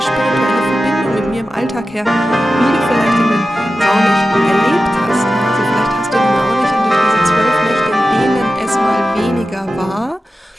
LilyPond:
<<
  \new Staff \with { instrumentName = "Bandoneon" } { \time 4/4 \key g \phrygian \tempo 4 = 119 << { c''4. r2 r8 | bes'8 c''4 d''16 ees''16 f''8 d''8 f''8 g''8~ | g''8 ees''8. d''8 c''16 b'4. r8 | \key f \dorian c''4 d''8 ees''2 d''8~ |
d''8 c''8 g'4 r2 | } \\ { <ees' aes'>2 r2 | <d' f'>8 <f' aes'>4. <aes' d''>4. <bes' ees''>8~ | <bes' ees''>8 <g' bes'>4. <d' f'>2 | g'4. <a' c''>2 g'8~ |
g'4 <c' e'>4 r2 | } >> }
  \new Staff \with { instrumentName = "Bandoneon" } { \time 4/4 \key g \phrygian <c' ees' aes'>8 <c' ees' aes'>4. <c' ees' aes'>8 r8 <c' ees' aes'>8 r8 | <bes d' aes'>8 <bes d' aes'>4. <bes d' aes'>8 r8 <bes d' aes'>8 r8 | <bes ees' g'>8 <bes ees' g'>4. <b f' g'>8 r8 <b f' g'>8 r8 | \key f \dorian <c' d' g'>8 r8 <c' d' g'>8 r8 <a ees' f'>8 r8 <a ees' f'>8 r8 |
<c' e' g'>8 r8 <c' e' g'>8 r8 <c' f' aes'>8 r8 <c' f' aes'>8 r8 | }
  \new Staff \with { instrumentName = "Grand piano" } { \clef bass \time 4/4 \key g \phrygian <c, c ees aes c' aes'>8 <c, c ees aes c' aes'>4. <c, c ees aes c' aes'>8 r8 <c, c ees aes c' aes'>8 r8 | <bes,, bes, d aes bes f'>8 <f,, f, d aes bes f'>4. <bes,, bes, d aes bes f'>8 r8 <f,, f, d aes bes f'>8 r8 | <ees, ees g bes g'>8 <bes,, bes, ees g bes g'>4. <g,, g, d g b f'>8 r8 <d, d g b f'>8 r8 | \key f \dorian <c, c d g c' g'>8 r8 <g,, g, d g c' g'>8 r8 <f, ees f a c' f'>8 r8 <c, c ees a c' f'>8 r32 a,,32 bes,,32 b,,32 |
<c, c e g c' g'>8 r8 <g,, g, e g c' g'>8 r8 <f, f aes c' aes'>8 r8 <c, c f aes c' aes'>8 r8 | }
  \new Staff \with { instrumentName = "Cello" } { \clef bass \time 4/4 \key g \phrygian c4. r2 r8 | bes,8 c4 d16 ees16 f8 d8 f8 g8~ | g8 ees8. d8 c16 b,4. r8 | \key f \dorian c4 d8 ees2 d8~ |
d8 c8 g,4 r2 | }
  \new Staff \with { instrumentName = "Upright bass" } { \clef bass \time 4/4 \key g \phrygian c,16. r32 c,4~ c,16. r32 c,16. r8 r32 c,16. r8 r32 | bes,,16. r32 f,,4~ f,,16. r32 bes,,16. r8 r32 f,,16. r8 r32 | ees,16. r32 bes,,4~ bes,,16. r32 g,,16. r8 r32 d,16. r8 r32 | \key f \dorian c,16. r8 r32 g,,16. r8 r32 f,16. r8 r32 c,16. r16 a,,32 bes,,32 b,,32 |
c,16. r8 r32 g,,16. r8 r32 f,16. r8 r32 c,16. r8 r32 | }
>>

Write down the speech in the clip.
spirituelle Verbindung mit mir im Alltag her, wie du vielleicht in den Rauhnächten erlebt hast. Ja? Also vielleicht hast du in den Rauhnächten durch diese zwölf Nächte, in denen es mal weniger war,